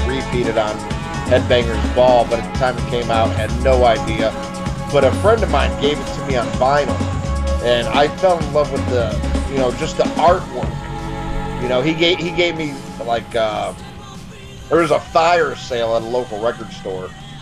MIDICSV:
0, 0, Header, 1, 5, 480
1, 0, Start_track
1, 0, Key_signature, 3, "minor"
1, 0, Tempo, 468750
1, 929, Time_signature, 4, 2, 24, 8
1, 14963, End_track
2, 0, Start_track
2, 0, Title_t, "String section"
2, 0, Program_c, 0, 48
2, 0, Note_on_c, 0, 54, 82
2, 0, Note_on_c, 0, 61, 76
2, 0, Note_on_c, 0, 64, 75
2, 0, Note_on_c, 0, 68, 74
2, 0, Note_on_c, 0, 69, 92
2, 2832, Note_off_c, 0, 69, 0
2, 2848, Note_on_c, 0, 73, 89
2, 10488, Note_off_c, 0, 61, 0
2, 10488, Note_off_c, 0, 64, 0
2, 10488, Note_off_c, 0, 68, 0
2, 10489, Note_off_c, 0, 54, 0
2, 10512, Note_off_c, 0, 73, 0
2, 10526, Note_on_c, 0, 61, 68
2, 10526, Note_on_c, 0, 68, 68
2, 10527, Note_on_c, 0, 69, 86
2, 10528, Note_on_c, 0, 54, 79
2, 10529, Note_on_c, 0, 64, 68
2, 14194, Note_off_c, 0, 61, 0
2, 14194, Note_off_c, 0, 68, 0
2, 14196, Note_off_c, 0, 69, 0
2, 14197, Note_off_c, 0, 54, 0
2, 14197, Note_off_c, 0, 64, 0
2, 14963, End_track
3, 0, Start_track
3, 0, Title_t, "Overdriven electric guitar"
3, 0, Program_c, 1, 29
3, 0, Note_on_c, 1, 57, 81
3, 439, Note_off_c, 1, 57, 0
3, 575, Note_on_c, 1, 54, 70
3, 626, Note_off_c, 1, 54, 0
3, 929, Note_on_c, 1, 52, 79
3, 1157, Note_off_c, 1, 52, 0
3, 1171, Note_on_c, 1, 66, 72
3, 1264, Note_off_c, 1, 66, 0
3, 1533, Note_on_c, 1, 61, 94
3, 1760, Note_off_c, 1, 61, 0
3, 1769, Note_on_c, 1, 54, 74
3, 1875, Note_off_c, 1, 54, 0
3, 1889, Note_on_c, 1, 52, 78
3, 2117, Note_off_c, 1, 52, 0
3, 2132, Note_on_c, 1, 66, 71
3, 2224, Note_off_c, 1, 66, 0
3, 2371, Note_on_c, 1, 59, 93
3, 2464, Note_off_c, 1, 59, 0
3, 2611, Note_on_c, 1, 64, 68
3, 2727, Note_off_c, 1, 64, 0
3, 14963, End_track
4, 0, Start_track
4, 0, Title_t, "Sub bass"
4, 0, Program_c, 2, 38
4, 98, Note_on_c, 2, 30, 86
4, 398, Note_off_c, 2, 30, 0
4, 454, Note_on_c, 2, 30, 96
4, 539, Note_off_c, 2, 30, 0
4, 929, Note_on_c, 2, 30, 100
4, 1236, Note_off_c, 2, 30, 0
4, 1297, Note_on_c, 2, 42, 81
4, 1597, Note_off_c, 2, 42, 0
4, 1650, Note_on_c, 2, 37, 74
4, 1956, Note_off_c, 2, 37, 0
4, 2016, Note_on_c, 2, 30, 87
4, 2317, Note_off_c, 2, 30, 0
4, 2371, Note_on_c, 2, 28, 82
4, 2458, Note_off_c, 2, 28, 0
4, 2845, Note_on_c, 2, 30, 97
4, 3154, Note_off_c, 2, 30, 0
4, 3216, Note_on_c, 2, 42, 81
4, 3517, Note_off_c, 2, 42, 0
4, 3569, Note_on_c, 2, 37, 72
4, 3875, Note_off_c, 2, 37, 0
4, 3935, Note_on_c, 2, 30, 88
4, 4236, Note_off_c, 2, 30, 0
4, 4290, Note_on_c, 2, 30, 97
4, 4377, Note_off_c, 2, 30, 0
4, 4774, Note_on_c, 2, 30, 95
4, 5078, Note_off_c, 2, 30, 0
4, 5139, Note_on_c, 2, 42, 83
4, 5438, Note_off_c, 2, 42, 0
4, 5505, Note_on_c, 2, 37, 77
4, 5803, Note_off_c, 2, 37, 0
4, 5857, Note_on_c, 2, 30, 85
4, 6157, Note_off_c, 2, 30, 0
4, 6213, Note_on_c, 2, 30, 98
4, 6299, Note_off_c, 2, 30, 0
4, 6697, Note_on_c, 2, 30, 101
4, 6999, Note_off_c, 2, 30, 0
4, 7058, Note_on_c, 2, 42, 84
4, 7358, Note_off_c, 2, 42, 0
4, 7416, Note_on_c, 2, 37, 74
4, 7719, Note_off_c, 2, 37, 0
4, 7774, Note_on_c, 2, 30, 80
4, 8076, Note_off_c, 2, 30, 0
4, 8134, Note_on_c, 2, 30, 92
4, 8219, Note_off_c, 2, 30, 0
4, 8609, Note_on_c, 2, 30, 98
4, 8915, Note_off_c, 2, 30, 0
4, 8977, Note_on_c, 2, 42, 78
4, 9277, Note_off_c, 2, 42, 0
4, 9339, Note_on_c, 2, 37, 74
4, 9640, Note_off_c, 2, 37, 0
4, 9698, Note_on_c, 2, 30, 84
4, 9998, Note_off_c, 2, 30, 0
4, 10054, Note_on_c, 2, 30, 83
4, 10139, Note_off_c, 2, 30, 0
4, 10521, Note_on_c, 2, 30, 95
4, 10661, Note_off_c, 2, 30, 0
4, 10883, Note_on_c, 2, 30, 90
4, 11923, Note_off_c, 2, 30, 0
4, 14963, End_track
5, 0, Start_track
5, 0, Title_t, "Drums"
5, 94, Note_on_c, 9, 82, 32
5, 95, Note_on_c, 9, 64, 73
5, 196, Note_off_c, 9, 82, 0
5, 198, Note_off_c, 9, 64, 0
5, 207, Note_on_c, 9, 42, 58
5, 309, Note_off_c, 9, 42, 0
5, 333, Note_on_c, 9, 82, 62
5, 335, Note_on_c, 9, 36, 86
5, 435, Note_off_c, 9, 82, 0
5, 438, Note_off_c, 9, 36, 0
5, 447, Note_on_c, 9, 42, 82
5, 450, Note_on_c, 9, 82, 51
5, 451, Note_on_c, 9, 38, 100
5, 549, Note_off_c, 9, 42, 0
5, 552, Note_off_c, 9, 82, 0
5, 554, Note_off_c, 9, 38, 0
5, 574, Note_on_c, 9, 82, 30
5, 676, Note_off_c, 9, 82, 0
5, 689, Note_on_c, 9, 42, 61
5, 792, Note_off_c, 9, 42, 0
5, 812, Note_on_c, 9, 82, 60
5, 915, Note_off_c, 9, 82, 0
5, 927, Note_on_c, 9, 42, 92
5, 928, Note_on_c, 9, 82, 48
5, 929, Note_on_c, 9, 36, 105
5, 1029, Note_off_c, 9, 42, 0
5, 1030, Note_off_c, 9, 82, 0
5, 1031, Note_off_c, 9, 36, 0
5, 1051, Note_on_c, 9, 82, 29
5, 1154, Note_off_c, 9, 82, 0
5, 1163, Note_on_c, 9, 42, 69
5, 1164, Note_on_c, 9, 64, 85
5, 1266, Note_off_c, 9, 42, 0
5, 1267, Note_off_c, 9, 64, 0
5, 1289, Note_on_c, 9, 82, 57
5, 1295, Note_on_c, 9, 38, 39
5, 1391, Note_off_c, 9, 82, 0
5, 1398, Note_off_c, 9, 38, 0
5, 1405, Note_on_c, 9, 82, 50
5, 1409, Note_on_c, 9, 38, 100
5, 1409, Note_on_c, 9, 42, 74
5, 1508, Note_off_c, 9, 82, 0
5, 1511, Note_off_c, 9, 38, 0
5, 1511, Note_off_c, 9, 42, 0
5, 1528, Note_on_c, 9, 36, 85
5, 1529, Note_on_c, 9, 82, 30
5, 1631, Note_off_c, 9, 36, 0
5, 1631, Note_off_c, 9, 82, 0
5, 1649, Note_on_c, 9, 64, 89
5, 1650, Note_on_c, 9, 36, 87
5, 1650, Note_on_c, 9, 63, 58
5, 1652, Note_on_c, 9, 42, 67
5, 1751, Note_off_c, 9, 64, 0
5, 1752, Note_off_c, 9, 36, 0
5, 1752, Note_off_c, 9, 63, 0
5, 1754, Note_off_c, 9, 42, 0
5, 1769, Note_on_c, 9, 82, 55
5, 1771, Note_on_c, 9, 38, 43
5, 1872, Note_off_c, 9, 82, 0
5, 1873, Note_off_c, 9, 38, 0
5, 1883, Note_on_c, 9, 42, 71
5, 1884, Note_on_c, 9, 38, 102
5, 1888, Note_on_c, 9, 82, 48
5, 1985, Note_off_c, 9, 42, 0
5, 1986, Note_off_c, 9, 38, 0
5, 1991, Note_off_c, 9, 82, 0
5, 2010, Note_on_c, 9, 64, 61
5, 2011, Note_on_c, 9, 82, 31
5, 2112, Note_off_c, 9, 64, 0
5, 2113, Note_off_c, 9, 82, 0
5, 2124, Note_on_c, 9, 42, 64
5, 2131, Note_on_c, 9, 38, 107
5, 2227, Note_off_c, 9, 42, 0
5, 2233, Note_off_c, 9, 38, 0
5, 2250, Note_on_c, 9, 82, 58
5, 2257, Note_on_c, 9, 38, 37
5, 2352, Note_off_c, 9, 82, 0
5, 2359, Note_off_c, 9, 38, 0
5, 2365, Note_on_c, 9, 42, 90
5, 2367, Note_on_c, 9, 82, 48
5, 2468, Note_off_c, 9, 42, 0
5, 2470, Note_off_c, 9, 82, 0
5, 2492, Note_on_c, 9, 82, 31
5, 2594, Note_off_c, 9, 82, 0
5, 2608, Note_on_c, 9, 42, 68
5, 2609, Note_on_c, 9, 36, 96
5, 2710, Note_off_c, 9, 42, 0
5, 2711, Note_off_c, 9, 36, 0
5, 2729, Note_on_c, 9, 82, 55
5, 2832, Note_off_c, 9, 82, 0
5, 2846, Note_on_c, 9, 36, 110
5, 2848, Note_on_c, 9, 42, 76
5, 2848, Note_on_c, 9, 82, 47
5, 2948, Note_off_c, 9, 36, 0
5, 2950, Note_off_c, 9, 82, 0
5, 2951, Note_off_c, 9, 42, 0
5, 2971, Note_on_c, 9, 82, 28
5, 3073, Note_off_c, 9, 82, 0
5, 3090, Note_on_c, 9, 42, 69
5, 3192, Note_off_c, 9, 42, 0
5, 3210, Note_on_c, 9, 82, 57
5, 3218, Note_on_c, 9, 38, 49
5, 3313, Note_off_c, 9, 82, 0
5, 3320, Note_off_c, 9, 38, 0
5, 3330, Note_on_c, 9, 38, 111
5, 3330, Note_on_c, 9, 42, 73
5, 3330, Note_on_c, 9, 82, 48
5, 3432, Note_off_c, 9, 38, 0
5, 3432, Note_off_c, 9, 82, 0
5, 3433, Note_off_c, 9, 42, 0
5, 3451, Note_on_c, 9, 36, 87
5, 3453, Note_on_c, 9, 82, 29
5, 3554, Note_off_c, 9, 36, 0
5, 3556, Note_off_c, 9, 82, 0
5, 3569, Note_on_c, 9, 36, 89
5, 3575, Note_on_c, 9, 42, 66
5, 3671, Note_off_c, 9, 36, 0
5, 3677, Note_off_c, 9, 42, 0
5, 3692, Note_on_c, 9, 82, 54
5, 3794, Note_off_c, 9, 82, 0
5, 3810, Note_on_c, 9, 82, 47
5, 3816, Note_on_c, 9, 42, 78
5, 3913, Note_off_c, 9, 82, 0
5, 3918, Note_off_c, 9, 42, 0
5, 3934, Note_on_c, 9, 82, 31
5, 4037, Note_off_c, 9, 82, 0
5, 4050, Note_on_c, 9, 42, 60
5, 4153, Note_off_c, 9, 42, 0
5, 4172, Note_on_c, 9, 82, 58
5, 4182, Note_on_c, 9, 36, 79
5, 4275, Note_off_c, 9, 82, 0
5, 4284, Note_off_c, 9, 36, 0
5, 4289, Note_on_c, 9, 82, 45
5, 4291, Note_on_c, 9, 38, 114
5, 4296, Note_on_c, 9, 42, 80
5, 4392, Note_off_c, 9, 82, 0
5, 4394, Note_off_c, 9, 38, 0
5, 4398, Note_off_c, 9, 42, 0
5, 4413, Note_on_c, 9, 82, 29
5, 4516, Note_off_c, 9, 82, 0
5, 4533, Note_on_c, 9, 42, 64
5, 4635, Note_off_c, 9, 42, 0
5, 4653, Note_on_c, 9, 82, 55
5, 4756, Note_off_c, 9, 82, 0
5, 4771, Note_on_c, 9, 82, 46
5, 4773, Note_on_c, 9, 42, 79
5, 4774, Note_on_c, 9, 36, 95
5, 4873, Note_off_c, 9, 82, 0
5, 4875, Note_off_c, 9, 42, 0
5, 4876, Note_off_c, 9, 36, 0
5, 4893, Note_on_c, 9, 82, 28
5, 4996, Note_off_c, 9, 82, 0
5, 5012, Note_on_c, 9, 42, 62
5, 5114, Note_off_c, 9, 42, 0
5, 5134, Note_on_c, 9, 38, 45
5, 5137, Note_on_c, 9, 82, 57
5, 5237, Note_off_c, 9, 38, 0
5, 5240, Note_off_c, 9, 82, 0
5, 5250, Note_on_c, 9, 38, 96
5, 5251, Note_on_c, 9, 82, 49
5, 5253, Note_on_c, 9, 42, 81
5, 5352, Note_off_c, 9, 38, 0
5, 5353, Note_off_c, 9, 82, 0
5, 5355, Note_off_c, 9, 42, 0
5, 5374, Note_on_c, 9, 36, 83
5, 5374, Note_on_c, 9, 82, 29
5, 5476, Note_off_c, 9, 82, 0
5, 5477, Note_off_c, 9, 36, 0
5, 5504, Note_on_c, 9, 42, 65
5, 5505, Note_on_c, 9, 36, 93
5, 5607, Note_off_c, 9, 36, 0
5, 5607, Note_off_c, 9, 42, 0
5, 5615, Note_on_c, 9, 82, 52
5, 5620, Note_on_c, 9, 38, 44
5, 5718, Note_off_c, 9, 82, 0
5, 5723, Note_off_c, 9, 38, 0
5, 5730, Note_on_c, 9, 82, 46
5, 5741, Note_on_c, 9, 42, 80
5, 5832, Note_off_c, 9, 82, 0
5, 5844, Note_off_c, 9, 42, 0
5, 5853, Note_on_c, 9, 82, 28
5, 5956, Note_off_c, 9, 82, 0
5, 5977, Note_on_c, 9, 42, 59
5, 5978, Note_on_c, 9, 38, 114
5, 6079, Note_off_c, 9, 42, 0
5, 6081, Note_off_c, 9, 38, 0
5, 6092, Note_on_c, 9, 82, 56
5, 6103, Note_on_c, 9, 38, 37
5, 6195, Note_off_c, 9, 82, 0
5, 6205, Note_off_c, 9, 38, 0
5, 6209, Note_on_c, 9, 82, 45
5, 6211, Note_on_c, 9, 42, 88
5, 6311, Note_off_c, 9, 82, 0
5, 6314, Note_off_c, 9, 42, 0
5, 6332, Note_on_c, 9, 82, 29
5, 6435, Note_off_c, 9, 82, 0
5, 6449, Note_on_c, 9, 36, 84
5, 6452, Note_on_c, 9, 42, 65
5, 6551, Note_off_c, 9, 36, 0
5, 6555, Note_off_c, 9, 42, 0
5, 6571, Note_on_c, 9, 82, 52
5, 6579, Note_on_c, 9, 38, 41
5, 6673, Note_off_c, 9, 82, 0
5, 6682, Note_off_c, 9, 38, 0
5, 6689, Note_on_c, 9, 42, 74
5, 6689, Note_on_c, 9, 82, 47
5, 6695, Note_on_c, 9, 36, 94
5, 6792, Note_off_c, 9, 42, 0
5, 6792, Note_off_c, 9, 82, 0
5, 6797, Note_off_c, 9, 36, 0
5, 6813, Note_on_c, 9, 82, 28
5, 6915, Note_off_c, 9, 82, 0
5, 6932, Note_on_c, 9, 42, 66
5, 7034, Note_off_c, 9, 42, 0
5, 7052, Note_on_c, 9, 38, 46
5, 7054, Note_on_c, 9, 82, 56
5, 7154, Note_off_c, 9, 38, 0
5, 7157, Note_off_c, 9, 82, 0
5, 7169, Note_on_c, 9, 42, 75
5, 7170, Note_on_c, 9, 82, 47
5, 7172, Note_on_c, 9, 38, 110
5, 7272, Note_off_c, 9, 42, 0
5, 7273, Note_off_c, 9, 82, 0
5, 7274, Note_off_c, 9, 38, 0
5, 7294, Note_on_c, 9, 82, 29
5, 7300, Note_on_c, 9, 36, 85
5, 7396, Note_off_c, 9, 82, 0
5, 7402, Note_off_c, 9, 36, 0
5, 7413, Note_on_c, 9, 36, 83
5, 7424, Note_on_c, 9, 42, 60
5, 7515, Note_off_c, 9, 36, 0
5, 7527, Note_off_c, 9, 42, 0
5, 7534, Note_on_c, 9, 82, 53
5, 7636, Note_off_c, 9, 82, 0
5, 7648, Note_on_c, 9, 42, 72
5, 7652, Note_on_c, 9, 82, 50
5, 7751, Note_off_c, 9, 42, 0
5, 7754, Note_off_c, 9, 82, 0
5, 7774, Note_on_c, 9, 82, 30
5, 7877, Note_off_c, 9, 82, 0
5, 8015, Note_on_c, 9, 82, 57
5, 8117, Note_off_c, 9, 82, 0
5, 8131, Note_on_c, 9, 82, 46
5, 8132, Note_on_c, 9, 38, 86
5, 8132, Note_on_c, 9, 42, 74
5, 8233, Note_off_c, 9, 82, 0
5, 8234, Note_off_c, 9, 38, 0
5, 8234, Note_off_c, 9, 42, 0
5, 8253, Note_on_c, 9, 82, 28
5, 8356, Note_off_c, 9, 82, 0
5, 8374, Note_on_c, 9, 42, 61
5, 8477, Note_off_c, 9, 42, 0
5, 8494, Note_on_c, 9, 82, 55
5, 8596, Note_off_c, 9, 82, 0
5, 8608, Note_on_c, 9, 36, 96
5, 8610, Note_on_c, 9, 82, 47
5, 8615, Note_on_c, 9, 42, 86
5, 8710, Note_off_c, 9, 36, 0
5, 8712, Note_off_c, 9, 82, 0
5, 8717, Note_off_c, 9, 42, 0
5, 8734, Note_on_c, 9, 82, 30
5, 8837, Note_off_c, 9, 82, 0
5, 8849, Note_on_c, 9, 42, 60
5, 8952, Note_off_c, 9, 42, 0
5, 8972, Note_on_c, 9, 82, 58
5, 8977, Note_on_c, 9, 38, 43
5, 9074, Note_off_c, 9, 82, 0
5, 9079, Note_off_c, 9, 38, 0
5, 9090, Note_on_c, 9, 82, 48
5, 9091, Note_on_c, 9, 38, 105
5, 9096, Note_on_c, 9, 42, 81
5, 9193, Note_off_c, 9, 38, 0
5, 9193, Note_off_c, 9, 82, 0
5, 9199, Note_off_c, 9, 42, 0
5, 9214, Note_on_c, 9, 82, 29
5, 9218, Note_on_c, 9, 36, 78
5, 9316, Note_off_c, 9, 82, 0
5, 9321, Note_off_c, 9, 36, 0
5, 9330, Note_on_c, 9, 42, 66
5, 9338, Note_on_c, 9, 36, 81
5, 9433, Note_off_c, 9, 42, 0
5, 9440, Note_off_c, 9, 36, 0
5, 9452, Note_on_c, 9, 82, 57
5, 9454, Note_on_c, 9, 38, 44
5, 9554, Note_off_c, 9, 82, 0
5, 9557, Note_off_c, 9, 38, 0
5, 9570, Note_on_c, 9, 42, 72
5, 9570, Note_on_c, 9, 82, 47
5, 9572, Note_on_c, 9, 38, 92
5, 9672, Note_off_c, 9, 42, 0
5, 9672, Note_off_c, 9, 82, 0
5, 9674, Note_off_c, 9, 38, 0
5, 9693, Note_on_c, 9, 82, 30
5, 9795, Note_off_c, 9, 82, 0
5, 9798, Note_on_c, 9, 42, 71
5, 9804, Note_on_c, 9, 38, 93
5, 9900, Note_off_c, 9, 42, 0
5, 9907, Note_off_c, 9, 38, 0
5, 9932, Note_on_c, 9, 82, 58
5, 9934, Note_on_c, 9, 38, 33
5, 10034, Note_off_c, 9, 82, 0
5, 10037, Note_off_c, 9, 38, 0
5, 10051, Note_on_c, 9, 82, 49
5, 10153, Note_off_c, 9, 82, 0
5, 10175, Note_on_c, 9, 82, 29
5, 10278, Note_off_c, 9, 82, 0
5, 10287, Note_on_c, 9, 42, 68
5, 10291, Note_on_c, 9, 38, 88
5, 10390, Note_off_c, 9, 42, 0
5, 10394, Note_off_c, 9, 38, 0
5, 10407, Note_on_c, 9, 38, 94
5, 10411, Note_on_c, 9, 42, 69
5, 10414, Note_on_c, 9, 82, 51
5, 10510, Note_off_c, 9, 38, 0
5, 10513, Note_off_c, 9, 42, 0
5, 10516, Note_off_c, 9, 82, 0
5, 10520, Note_on_c, 9, 36, 98
5, 10622, Note_off_c, 9, 36, 0
5, 10883, Note_on_c, 9, 36, 106
5, 10985, Note_off_c, 9, 36, 0
5, 14963, End_track
0, 0, End_of_file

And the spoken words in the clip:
it repeated on Headbangers Ball. But at the time it came out, had no idea. But a friend of mine gave it to me on vinyl, and I fell in love with the, you know, just the artwork. You know, he gave he gave me like uh, there was a fire sale at a local record store,